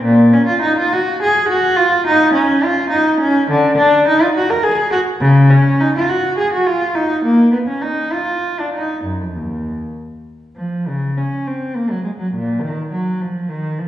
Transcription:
cello
0.03 A#2
0.33 C#4
0.46 F4
0.62 D#4
0.78 F4
0.93 F#4
1.22 G#4
1.49 F#4
1.76 F4
2.07 D#4
2.34 C#4
2.64 F4
2.90 D#4
3.20 C#4
3.51 D3
3.78 D4
4.08 D#4
4.22 F4
4.34 F#4
4.50 A#4
4.64 G#4
4.91 F#4
5.21 C#3
5.50 C#4
5.81 D#4
5.96 F4
6.09 F#4
6.38 G#4
6.53 F#4
6.66 F4
6.95 D#4
7.24 A#3
7.52 B3
7.68 C#4
7.82 D#4
8.12 F4
8.60 D4
8.74 D#4
9.04 F#2
9.21 F2
9.36 D#2
10.57 F3
10.88 C#3
11.17 C#4
11.47 C4
11.76 A#3
11.91 F#3
12.04 G#3
12.19 F#3
12.34 A#2
12.62 D#3
12.92 F#3
13.21 F3
13.49 D#3
13.79 F3

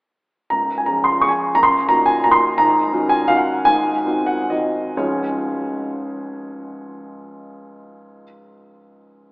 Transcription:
grand piano
0.50 C#1 C#2 A#5
0.78 G#5
0.86 F3 C#4 G#4 A#5
1.04 C6
1.22 F3 C#4 G#4 C#6
1.29 G#5
1.55 F#1 F#2 A#5
1.63 C6
1.89 D#3 A#3 F#4 A#5
2.06 G#5
2.24 D#3 A#3 F#4 A#5
2.31 C6
2.58 G#1 G#2 A#5
2.93 D#3 C#4 F#4
3.09 G#5
3.28 D#3 C#4 F#4 F5
3.37 F#5
3.65 G#1 G#2 G#5
4.06 D#3 C4 F#4
4.26 F#5
4.50 D#3 C4 F#4 D#5
4.97 C#2 G#2 F3 G#3 C#4 F4 C#5

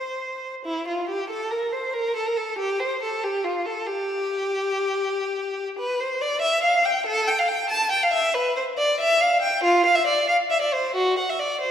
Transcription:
violin
Already playing: C5
0.66 E4
0.88 F4
1.09 G4
1.30 A4
1.51 A#4
1.73 C5
1.94 A#4
2.16 A4
2.27 A#4
2.37 A4
2.59 G4
2.80 C5
3.03 A4
3.24 G4
3.44 F4
3.66 A4
3.88 G4
5.79 B4
6.01 C5
6.22 D5
6.42 E5
6.63 F5
6.85 G5
7.07 A4
7.28 G5
7.39 F5
7.48 G5
7.70 A5
7.91 G5
8.03 F5
8.13 E5
8.34 B4
8.57 C5
8.78 D5
9.01 E5
9.21 F5
9.42 G5
9.64 F4
9.85 F5
9.96 E5
10.07 D5
10.28 F5
10.50 E5
10.62 D5
10.73 C5
10.96 F#4
11.18 F#5
11.30 E5
11.39 D5
11.61 C5

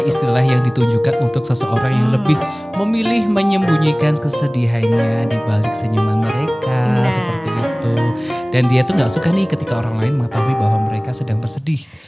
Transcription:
lute
Already playing: D#3 G3 A#3 A#4
0.14 G4
0.48 G#4
0.80 A#4
1.13 F4
1.61 G4
1.76 G#4
2.25 G4
2.35 F2 F3
2.39 A3 D4
2.74 D#4
3.05 F4
3.37 G4
3.62 A#2 F3
3.66 A#3 G#4
3.86 A#4
4.01 D5
4.33 C5
4.83 A#4
4.92 D#3 G3
4.97 A#3 C#4
5.31 D#4
5.64 F4
5.97 G4
6.22 G#2 D#3
6.28 G#3 G#4
6.48 A#4
6.63 C5
6.96 A#4
7.47 G#4
7.57 F2 F3
7.61 G#3 C#4
7.97 D#4
8.30 F4
8.63 G4
8.92 F#2 D#3
8.96 A3 A4
9.16 B4
9.33 C5
9.67 B4
10.02 A4
10.31 G2 D#3
10.35 C4 G4

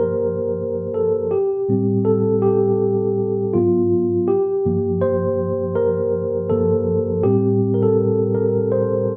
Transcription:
tine electric piano
Already playing: G2 F3 A#3 G4 A#4 C5
0.94 A4
1.31 G4
1.69 A2 G3 C4
2.05 A4
2.42 G4
3.54 G#2 F#3 B3 F4
4.28 G4
4.65 G2 F3 A#3
5.01 C5
5.75 A#4
6.50 G2 F3 A#3 A4
7.23 A2 G3 C4 G4
7.74 A#4
7.83 A4
8.35 A#4
8.72 C5

